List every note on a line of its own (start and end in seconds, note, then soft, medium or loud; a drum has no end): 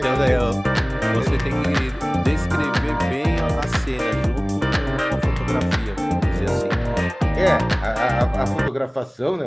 0.00 0.11 C4 medium
0.00 0.52 D#4 loud
0.00 0.11 D#4 medium
0.00 0.52 A#4 medium
0.00 0.12 A#4 medium
0.00 0.52 C5 medium
0.00 5.24 D5 medium
0.00 0.12 D5 medium
0.00 0.52 D5 loud
0.00 0.72 G5 loud
0.00 5.24 D6 medium
0.00 muted fingered electric bass stroke soft
0.00 open hi-hat medium
0.16 0.24 C2 medium
0.16 closed hi-hat soft
0.27 kick loud
0.27 closed hi-hat medium
0.40 0.58 G2 medium
0.40 closed hi-hat soft
0.52 open hi-hat loud
0.64 0.74 C2 loud
0.64 0.74 C4 loud
0.64 0.74 D#4 medium
0.64 0.74 A#4 medium
0.64 0.74 D5 loud
0.64 muted clean electric guitar stroke medium
0.64 closed hi-hat soft
0.77 0.96 C3 loud
0.77 0.99 C4 medium
0.77 kick loud
0.77 clap loud
0.77 closed hi-hat medium
0.90 closed hi-hat soft
1.01 1.16 A2 medium
1.01 1.11 C4 medium
1.01 1.14 D#4 medium
1.01 1.11 D#4 medium
1.01 1.15 A#4 medium
1.01 1.11 A#4 medium
1.01 1.15 C5 medium
1.01 1.15 D5 loud
1.01 1.11 D#5 loud
1.01 open hi-hat medium
1.15 1.23 C2 medium
1.15 closed hi-hat soft
1.25 1.59 A#1 loud
1.25 1.35 D3 medium
1.25 1.35 A#3 medium
1.25 1.36 C4 medium
1.25 1.75 A4 loud
1.25 1.36 A4 loud
1.25 1.76 A#4 loud
1.25 1.76 C5 loud
1.25 1.76 D5 loud
1.25 kick loud
1.25 closed hi-hat medium
1.39 finger snap medium
1.39 closed hi-hat soft
1.51 1.60 D3 medium
1.51 1.60 A#3 medium
1.51 1.61 C4 medium
1.51 1.61 A4 loud
1.51 open hi-hat loud
1.64 1.73 F2 loud
1.64 finger snap medium
1.64 closed hi-hat soft
1.76 kick loud
1.76 clap loud
1.76 closed hi-hat medium
1.89 closed hi-hat soft
2.01 2.15 D3 medium
2.01 2.15 A#3 medium
2.01 2.15 C4 medium
2.01 2.15 A4 medium
2.01 2.20 G5 medium
2.01 muted fingered electric bass stroke soft
2.01 open hi-hat medium
2.14 2.23 F2 medium
2.14 closed hi-hat soft
2.25 2.52 F2 medium
2.25 2.40 G3 medium
2.25 2.40 D#4 medium
2.25 2.44 F4 medium
2.25 2.40 F4 medium
2.25 2.44 G4 medium
2.25 2.45 A#4 medium
2.25 2.40 A#4 medium
2.25 2.45 D#5 loud
2.25 kick loud
2.25 closed hi-hat medium
2.39 closed hi-hat soft
2.50 2.60 F1 loud
2.50 2.85 G3 medium
2.50 2.85 D#4 medium
2.50 2.85 F4 medium
2.50 2.85 A#4 loud
2.50 open hi-hat loud
2.63 muted clean electric guitar stroke medium
2.63 muted fingered electric bass stroke soft
2.63 closed hi-hat soft
2.75 2.94 A#2 medium
2.75 kick loud
2.75 clap loud
2.75 closed hi-hat medium
2.88 3.01 G3 medium
2.88 3.01 D#4 medium
2.88 3.02 F4 medium
2.88 3.02 A#4 medium
2.88 closed hi-hat soft
2.99 3.10 F2 loud
2.99 3.13 F4 medium
2.99 3.13 G4 medium
2.99 3.13 A#4 medium
2.99 3.14 D#5 loud
2.99 3.30 F5 medium
2.99 finger snap medium
2.99 open hi-hat medium
3.13 closed hi-hat soft
3.24 3.57 D#2 loud
3.24 3.47 A#3 medium
3.24 3.74 D#4 loud
3.24 3.47 D#4 medium
3.24 3.74 G4 loud
3.24 3.47 G4 medium
3.24 3.75 A#4 loud
3.24 3.47 D5 loud
3.24 3.75 D5 loud
3.24 kick loud
3.24 closed hi-hat medium
3.38 finger snap medium
3.38 clap soft
3.38 closed hi-hat soft
3.49 3.58 A#3 medium
3.49 3.58 D#4 medium
3.49 3.59 G4 medium
3.49 3.59 D5 loud
3.49 kick medium
3.49 open hi-hat loud
3.63 3.71 A#1 loud
3.63 finger snap medium
3.63 closed hi-hat soft
3.74 kick loud
3.74 clap loud
3.74 closed hi-hat medium
3.87 closed hi-hat soft
3.98 4.08 C4 medium
3.98 4.48 D#4 medium
3.98 4.08 D#4 medium
3.98 4.49 A#4 medium
3.98 4.08 A#4 medium
3.98 4.49 C5 medium
3.98 4.08 D5 medium
3.98 4.49 D5 loud
3.98 muted fingered electric bass stroke soft
3.98 open hi-hat medium
4.12 4.21 C2 medium
4.12 4.30 D5 medium
4.12 closed hi-hat soft
4.24 kick loud
4.24 closed hi-hat medium
4.37 4.55 G2 medium
4.37 closed hi-hat soft
4.49 open hi-hat loud
4.61 4.71 C2 loud
4.61 4.70 C4 loud
4.61 4.71 D#4 medium
4.61 4.71 A#4 medium
4.61 4.71 D5 loud
4.61 muted clean electric guitar stroke medium
4.61 closed hi-hat soft
4.73 4.95 C4 medium
4.73 4.95 D#4 medium
4.73 4.96 A#4 medium
4.73 4.96 D5 loud
4.73 kick loud
4.73 clap loud
4.73 closed hi-hat medium
4.87 4.95 C3 medium
4.87 closed hi-hat soft
4.97 5.07 C4 loud
4.97 5.11 D#4 medium
4.97 5.07 D#4 medium
4.97 5.11 A#4 medium
4.97 5.08 A#4 medium
4.97 5.11 C5 medium
4.97 5.28 D5 loud
4.97 5.12 D5 loud
4.97 5.08 D#5 loud
4.97 muted fingered electric bass stroke soft
4.97 open hi-hat medium
5.11 5.20 C2 medium
5.11 closed hi-hat soft
5.22 5.56 A#1 loud
5.22 5.32 D3 medium
5.22 5.32 A#3 medium
5.22 5.32 C4 medium
5.22 5.72 A4 loud
5.22 5.32 A4 loud
5.22 5.72 A#4 loud
5.22 5.73 C5 loud
5.22 8.68 C5 medium
5.22 5.73 D5 loud
5.22 8.68 A5 medium
5.22 kick loud
5.22 closed hi-hat medium
5.36 finger snap medium
5.36 closed hi-hat soft
5.47 5.57 D3 medium
5.47 5.57 A#3 medium
5.47 5.57 C4 medium
5.47 5.57 A4 loud
5.47 open hi-hat loud
5.61 5.70 F2 loud
5.61 finger snap medium
5.61 closed hi-hat soft
5.73 kick loud
5.73 clap loud
5.73 closed hi-hat medium
5.86 closed hi-hat soft
5.97 6.12 D3 medium
5.97 6.12 A#3 medium
5.97 6.12 C4 medium
5.97 6.12 A4 medium
5.97 6.16 G5 medium
5.97 muted fingered electric bass stroke soft
5.97 open hi-hat medium
6.11 6.19 F2 medium
6.11 closed hi-hat soft
6.21 6.37 G3 medium
6.21 6.37 D#4 medium
6.21 6.41 F4 medium
6.21 6.37 F4 medium
6.21 6.41 G4 medium
6.21 6.41 A#4 medium
6.21 6.37 A#4 medium
6.21 6.42 D#5 loud
6.21 kick loud
6.21 closed hi-hat medium
6.36 closed hi-hat soft
6.47 6.57 F1 loud
6.47 6.82 G3 medium
6.47 6.82 D#4 medium
6.47 6.82 F4 medium
6.47 6.82 A#4 loud
6.47 open hi-hat loud
6.60 muted clean electric guitar stroke medium
6.60 muted fingered electric bass stroke soft
6.60 closed hi-hat soft
6.72 6.91 A#2 medium
6.72 kick loud
6.72 clap loud
6.72 closed hi-hat medium
6.85 6.98 G3 medium
6.85 6.98 D#4 medium
6.85 6.98 F4 medium
6.85 6.98 A#4 medium
6.85 closed hi-hat soft
6.96 7.06 F2 loud
6.96 7.09 F4 medium
6.96 7.10 G4 medium
6.96 7.10 A#4 medium
6.96 7.10 D#5 loud
6.96 finger snap medium
6.96 open hi-hat medium
7.10 closed hi-hat soft
7.21 7.54 D#2 loud
7.21 7.43 A#3 medium
7.21 7.71 D#4 loud
7.21 7.43 D#4 medium
7.21 7.71 G4 loud
7.21 7.44 G4 medium
7.21 7.71 A#4 loud
7.21 7.44 D5 loud
7.21 7.72 D5 loud
7.21 kick loud
7.21 closed hi-hat medium
7.35 closed hi-hat soft
7.46 7.55 A#3 medium
7.46 7.55 D#4 medium
7.46 7.56 G4 medium
7.46 7.56 D5 loud
7.46 open hi-hat loud
7.59 7.68 A#1 loud
7.59 7.67 A#5 medium
7.59 finger snap medium
7.59 closed hi-hat soft
7.71 7.79 A#5 medium
7.71 kick loud
7.71 clap loud
7.71 closed hi-hat medium
7.85 closed hi-hat soft
7.95 8.05 C4 medium
7.95 8.45 D#4 loud
7.95 8.05 D#4 medium
7.95 8.45 A#4 medium
7.95 8.05 A#4 medium
7.95 8.46 C5 medium
7.95 8.05 D5 medium
7.95 8.46 D5 loud
7.95 8.65 G5 medium
7.95 muted fingered electric bass stroke soft
7.95 open hi-hat medium
8.09 8.18 C2 medium
8.09 closed hi-hat soft
8.21 kick loud
8.21 closed hi-hat medium
8.34 8.52 G2 medium
8.34 closed hi-hat soft
8.46 open hi-hat loud
8.58 8.67 C2 loud
8.58 8.67 C4 loud
8.58 8.67 D#4 medium
8.58 8.67 A#4 medium
8.58 8.68 D5 loud
8.58 muted clean electric guitar stroke medium
8.58 closed hi-hat soft